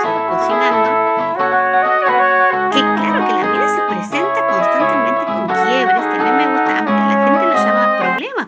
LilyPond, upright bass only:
\new Staff \with { instrumentName = "Upright bass" } { \clef bass \time 6/8 \key cis \minor \tempo 4. = 88 a,,4. a,,4 g,,8 | fis,,4. fis,,4 cis,8 | gis,,4. gis,,4 gis,8 | cis,4. cis,4 gis,,8 |
fis,4. fis,4 cis,8 | gis,4. gis,4 d,8 | }